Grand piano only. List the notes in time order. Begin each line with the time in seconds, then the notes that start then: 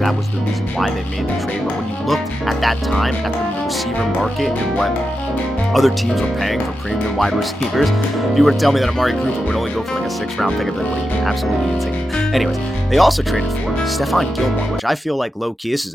0.36 D#3 F#3 A#3 B3
0.77 D#3 F#3 A#3 B3
1.18 D3 F3 G#3 B3
1.59 D3 F3 G#3 B3
2.00 D#3 G#3 A#3 C#4
2.40 D#3 G#3 A#3 C#4
2.82 D#3 G#3 A#3 C#4
3.23 D#3 G#3 A#3 D#4
3.64 F3 G#3 C4 E4
4.05 F3 G#3 C4 E4
4.45 F3 A#3 B3 D#4
4.86 F3 A#3 B3 D#4
5.27 G3 A#3 C4 D#4
5.68 G3 A#3 C4 D#4
6.09 G3 A#3 C4 D#4
6.50 G3 A#3 C4 D#4
6.90 G#3 B3 D#4 E4
7.31 G#3 B3 D#4 E4
7.72 G#3 A#3 C#4 E4
8.13 G#3 A#3 C#4 E4
8.23 G3 A#3 C4 D#4
9.05 G3 A#3 C4 F4
9.26 G3 A#3 C4 D#4
9.97 F#3 A#3 C#4 F4
10.38 F#3 A#3 C#4 G#4
10.80 G#3 A3 C4 F#4
11.11 G#3 A3 C4 F#4
11.42 G#3 A3 C4 F#4
11.52 G3 C4 D#4 F4
12.33 G3 C4 D#4 F4
12.54 G3 C4 D#4 G4
13.26 G#3 A#3 C#4 E4
13.66 G#3 A#3 C#4 E4
14.07 G#3 A#3 C#4 E4
14.37 G#3 A#3 C#4 E4
14.68 G#3 A#3 C#4 E4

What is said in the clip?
That was the reason why they made the trade. But when you looked at that time at the receiver market and what other teams were paying for premium wide receivers. If you were to tell me that Amari Cooper would only go for like a six round pick, I'd be like, what are you, absolutely insane? Anyways, they also traded for Stephon Gilmore, which I feel like low key, this is